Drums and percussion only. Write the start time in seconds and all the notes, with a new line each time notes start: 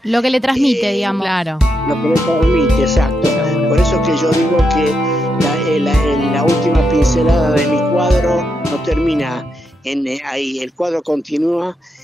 1.61 kick, closed hi-hat
2.15 snare, closed hi-hat
2.43 kick
2.69 kick, closed hi-hat
2.97 kick
3.24 snare, closed hi-hat
3.78 kick, closed hi-hat
4.31 snare, closed hi-hat
4.59 kick
4.86 closed hi-hat
5.40 snare, closed hi-hat
5.94 kick, closed hi-hat
6.48 snare, closed hi-hat
6.75 kick
7.02 kick, closed hi-hat
7.29 kick
7.56 snare, closed hi-hat
8.10 kick, closed hi-hat
8.65 snare, closed hi-hat
8.91 kick
9.19 high tom
9.45 mid tom
9.59 mid tom
9.72 mid tom
10.00 floor tom
10.13 floor tom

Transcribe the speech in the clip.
Lo que le transmite, Eh, digamos. Claro. Lo que le transmite, exacto. Seguro. Por eso que yo digo que la, eh, la- la última pincelada de mi cuadro no termina en, eh, ahí, el cuadro continúa